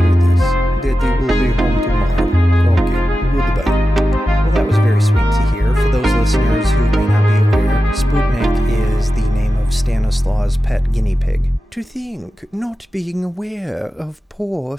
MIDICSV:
0, 0, Header, 1, 4, 480
1, 0, Start_track
1, 0, Key_signature, -4, "minor"
1, 0, Tempo, 594059
1, 1041, Time_signature, 4, 2, 24, 8
1, 11902, End_track
2, 0, Start_track
2, 0, Title_t, "Horn section"
2, 0, Program_c, 0, 61
2, 320, Note_on_c, 0, 72, 85
2, 327, Note_on_c, 0, 60, 70
2, 536, Note_off_c, 0, 72, 0
2, 539, Note_off_c, 0, 60, 0
2, 799, Note_on_c, 0, 70, 85
2, 805, Note_on_c, 0, 58, 62
2, 907, Note_off_c, 0, 70, 0
2, 911, Note_off_c, 0, 58, 0
2, 1038, Note_on_c, 0, 68, 106
2, 1045, Note_on_c, 0, 56, 81
2, 1147, Note_off_c, 0, 68, 0
2, 1151, Note_off_c, 0, 56, 0
2, 1399, Note_on_c, 0, 63, 92
2, 1406, Note_on_c, 0, 75, 70
2, 1507, Note_off_c, 0, 63, 0
2, 1511, Note_off_c, 0, 75, 0
2, 1519, Note_on_c, 0, 65, 79
2, 1525, Note_on_c, 0, 53, 66
2, 1627, Note_off_c, 0, 65, 0
2, 1631, Note_off_c, 0, 53, 0
2, 1878, Note_on_c, 0, 68, 77
2, 1885, Note_on_c, 0, 56, 61
2, 1987, Note_off_c, 0, 68, 0
2, 1991, Note_off_c, 0, 56, 0
2, 1999, Note_on_c, 0, 68, 83
2, 2005, Note_on_c, 0, 56, 65
2, 2108, Note_off_c, 0, 68, 0
2, 2111, Note_off_c, 0, 56, 0
2, 2360, Note_on_c, 0, 65, 82
2, 2368, Note_on_c, 0, 53, 62
2, 2468, Note_off_c, 0, 65, 0
2, 2472, Note_off_c, 0, 53, 0
2, 2481, Note_on_c, 0, 68, 82
2, 2487, Note_on_c, 0, 56, 64
2, 2589, Note_off_c, 0, 68, 0
2, 2592, Note_off_c, 0, 56, 0
2, 2722, Note_on_c, 0, 65, 87
2, 2728, Note_on_c, 0, 53, 70
2, 2829, Note_off_c, 0, 65, 0
2, 2832, Note_off_c, 0, 53, 0
2, 2961, Note_on_c, 0, 63, 106
2, 2968, Note_on_c, 0, 75, 85
2, 3069, Note_off_c, 0, 63, 0
2, 3072, Note_off_c, 0, 75, 0
2, 3320, Note_on_c, 0, 60, 87
2, 3327, Note_on_c, 0, 72, 67
2, 3428, Note_off_c, 0, 60, 0
2, 3432, Note_off_c, 0, 72, 0
2, 3440, Note_on_c, 0, 65, 89
2, 3446, Note_on_c, 0, 53, 69
2, 3548, Note_off_c, 0, 65, 0
2, 3551, Note_off_c, 0, 53, 0
2, 3799, Note_on_c, 0, 67, 79
2, 3806, Note_on_c, 0, 55, 60
2, 3908, Note_off_c, 0, 67, 0
2, 3911, Note_off_c, 0, 55, 0
2, 4158, Note_on_c, 0, 70, 91
2, 4164, Note_on_c, 0, 58, 67
2, 4374, Note_off_c, 0, 70, 0
2, 4378, Note_off_c, 0, 58, 0
2, 4638, Note_on_c, 0, 68, 83
2, 4645, Note_on_c, 0, 56, 63
2, 4747, Note_off_c, 0, 68, 0
2, 4751, Note_off_c, 0, 56, 0
2, 4877, Note_on_c, 0, 65, 107
2, 4884, Note_on_c, 0, 53, 80
2, 4986, Note_off_c, 0, 65, 0
2, 4990, Note_off_c, 0, 53, 0
2, 5239, Note_on_c, 0, 63, 93
2, 5245, Note_on_c, 0, 75, 74
2, 5347, Note_off_c, 0, 63, 0
2, 5350, Note_off_c, 0, 75, 0
2, 5360, Note_on_c, 0, 67, 80
2, 5367, Note_on_c, 0, 55, 66
2, 5468, Note_off_c, 0, 67, 0
2, 5472, Note_off_c, 0, 55, 0
2, 5718, Note_on_c, 0, 68, 77
2, 5724, Note_on_c, 0, 56, 61
2, 5827, Note_off_c, 0, 68, 0
2, 5830, Note_off_c, 0, 56, 0
2, 5837, Note_on_c, 0, 68, 80
2, 5844, Note_on_c, 0, 56, 62
2, 5946, Note_off_c, 0, 68, 0
2, 5950, Note_off_c, 0, 56, 0
2, 6199, Note_on_c, 0, 67, 79
2, 6205, Note_on_c, 0, 55, 63
2, 6307, Note_off_c, 0, 67, 0
2, 6311, Note_off_c, 0, 55, 0
2, 6320, Note_on_c, 0, 68, 76
2, 6326, Note_on_c, 0, 56, 59
2, 6428, Note_off_c, 0, 68, 0
2, 6431, Note_off_c, 0, 56, 0
2, 6562, Note_on_c, 0, 67, 88
2, 6568, Note_on_c, 0, 55, 67
2, 6669, Note_off_c, 0, 67, 0
2, 6673, Note_off_c, 0, 55, 0
2, 11902, End_track
3, 0, Start_track
3, 0, Title_t, "Synth pluck"
3, 0, Program_c, 1, 84
3, 0, Note_on_c, 1, 56, 78
3, 0, Note_on_c, 1, 60, 70
3, 0, Note_on_c, 1, 63, 71
3, 0, Note_on_c, 1, 65, 88
3, 371, Note_off_c, 1, 56, 0
3, 372, Note_off_c, 1, 60, 0
3, 372, Note_off_c, 1, 63, 0
3, 373, Note_off_c, 1, 65, 0
3, 1038, Note_on_c, 1, 56, 78
3, 1040, Note_on_c, 1, 60, 70
3, 1042, Note_on_c, 1, 63, 72
3, 1044, Note_on_c, 1, 68, 89
3, 1172, Note_off_c, 1, 56, 0
3, 1173, Note_off_c, 1, 60, 0
3, 1174, Note_off_c, 1, 63, 0
3, 1175, Note_off_c, 1, 68, 0
3, 1277, Note_on_c, 1, 56, 78
3, 1279, Note_on_c, 1, 60, 74
3, 1281, Note_on_c, 1, 63, 75
3, 1283, Note_on_c, 1, 65, 88
3, 1545, Note_off_c, 1, 56, 0
3, 1546, Note_off_c, 1, 60, 0
3, 1547, Note_off_c, 1, 63, 0
3, 1548, Note_off_c, 1, 65, 0
3, 1759, Note_on_c, 1, 56, 76
3, 1761, Note_on_c, 1, 60, 73
3, 1762, Note_on_c, 1, 63, 72
3, 1764, Note_on_c, 1, 65, 86
3, 2026, Note_off_c, 1, 56, 0
3, 2026, Note_off_c, 1, 60, 0
3, 2027, Note_off_c, 1, 63, 0
3, 2028, Note_off_c, 1, 65, 0
3, 2238, Note_on_c, 1, 56, 81
3, 2240, Note_on_c, 1, 60, 68
3, 2241, Note_on_c, 1, 63, 69
3, 2241, Note_on_c, 1, 65, 85
3, 2638, Note_off_c, 1, 56, 0
3, 2639, Note_off_c, 1, 60, 0
3, 2639, Note_off_c, 1, 65, 0
3, 2640, Note_off_c, 1, 63, 0
3, 2958, Note_on_c, 1, 56, 78
3, 2959, Note_on_c, 1, 60, 68
3, 2961, Note_on_c, 1, 63, 72
3, 2961, Note_on_c, 1, 67, 88
3, 3092, Note_off_c, 1, 56, 0
3, 3093, Note_off_c, 1, 60, 0
3, 3094, Note_off_c, 1, 63, 0
3, 3094, Note_off_c, 1, 67, 0
3, 3199, Note_on_c, 1, 56, 82
3, 3200, Note_on_c, 1, 60, 76
3, 3201, Note_on_c, 1, 63, 73
3, 3203, Note_on_c, 1, 67, 87
3, 3465, Note_off_c, 1, 56, 0
3, 3466, Note_off_c, 1, 60, 0
3, 3466, Note_off_c, 1, 63, 0
3, 3468, Note_off_c, 1, 67, 0
3, 3678, Note_on_c, 1, 56, 76
3, 3680, Note_on_c, 1, 60, 67
3, 3682, Note_on_c, 1, 63, 71
3, 3683, Note_on_c, 1, 67, 87
3, 4211, Note_off_c, 1, 56, 0
3, 4212, Note_off_c, 1, 60, 0
3, 4213, Note_off_c, 1, 63, 0
3, 4213, Note_off_c, 1, 67, 0
3, 4877, Note_on_c, 1, 56, 80
3, 4878, Note_on_c, 1, 60, 75
3, 4880, Note_on_c, 1, 63, 70
3, 4882, Note_on_c, 1, 70, 85
3, 5012, Note_off_c, 1, 56, 0
3, 5012, Note_off_c, 1, 60, 0
3, 5013, Note_off_c, 1, 63, 0
3, 5014, Note_off_c, 1, 70, 0
3, 5117, Note_on_c, 1, 56, 81
3, 5118, Note_on_c, 1, 60, 71
3, 5119, Note_on_c, 1, 63, 71
3, 5122, Note_on_c, 1, 67, 86
3, 5385, Note_off_c, 1, 56, 0
3, 5385, Note_off_c, 1, 60, 0
3, 5386, Note_off_c, 1, 63, 0
3, 5387, Note_off_c, 1, 67, 0
3, 5600, Note_on_c, 1, 56, 78
3, 5601, Note_on_c, 1, 60, 72
3, 5601, Note_on_c, 1, 63, 74
3, 5604, Note_on_c, 1, 70, 88
3, 5866, Note_off_c, 1, 56, 0
3, 5866, Note_off_c, 1, 60, 0
3, 5867, Note_off_c, 1, 63, 0
3, 5868, Note_off_c, 1, 70, 0
3, 6080, Note_on_c, 1, 56, 77
3, 6081, Note_on_c, 1, 60, 74
3, 6084, Note_on_c, 1, 63, 72
3, 6084, Note_on_c, 1, 67, 84
3, 6479, Note_off_c, 1, 56, 0
3, 6479, Note_off_c, 1, 60, 0
3, 6481, Note_off_c, 1, 63, 0
3, 6481, Note_off_c, 1, 67, 0
3, 6787, Note_on_c, 1, 56, 84
3, 6803, Note_on_c, 1, 63, 78
3, 6820, Note_on_c, 1, 65, 98
3, 9894, Note_off_c, 1, 56, 0
3, 9902, Note_off_c, 1, 63, 0
3, 9910, Note_off_c, 1, 65, 0
3, 11902, End_track
4, 0, Start_track
4, 0, Title_t, "Analog synth bass"
4, 0, Program_c, 2, 38
4, 0, Note_on_c, 2, 41, 94
4, 320, Note_on_c, 2, 29, 102
4, 332, Note_off_c, 2, 41, 0
4, 621, Note_off_c, 2, 29, 0
4, 680, Note_on_c, 2, 29, 87
4, 981, Note_off_c, 2, 29, 0
4, 1042, Note_on_c, 2, 29, 113
4, 1442, Note_off_c, 2, 29, 0
4, 1519, Note_on_c, 2, 29, 109
4, 1820, Note_off_c, 2, 29, 0
4, 1879, Note_on_c, 2, 41, 96
4, 2239, Note_on_c, 2, 29, 98
4, 2251, Note_off_c, 2, 41, 0
4, 2541, Note_off_c, 2, 29, 0
4, 2599, Note_on_c, 2, 29, 89
4, 2900, Note_off_c, 2, 29, 0
4, 2960, Note_on_c, 2, 32, 109
4, 3361, Note_off_c, 2, 32, 0
4, 3442, Note_on_c, 2, 32, 107
4, 3742, Note_off_c, 2, 32, 0
4, 3801, Note_on_c, 2, 44, 93
4, 4161, Note_on_c, 2, 32, 103
4, 4173, Note_off_c, 2, 44, 0
4, 4461, Note_off_c, 2, 32, 0
4, 4522, Note_on_c, 2, 32, 88
4, 4822, Note_off_c, 2, 32, 0
4, 4882, Note_on_c, 2, 32, 108
4, 5282, Note_off_c, 2, 32, 0
4, 5362, Note_on_c, 2, 32, 111
4, 5662, Note_off_c, 2, 32, 0
4, 5720, Note_on_c, 2, 44, 96
4, 6080, Note_on_c, 2, 32, 98
4, 6092, Note_off_c, 2, 44, 0
4, 6381, Note_off_c, 2, 32, 0
4, 6440, Note_on_c, 2, 30, 89
4, 6741, Note_off_c, 2, 30, 0
4, 6801, Note_on_c, 2, 29, 96
4, 9335, Note_off_c, 2, 29, 0
4, 11902, End_track
0, 0, End_of_file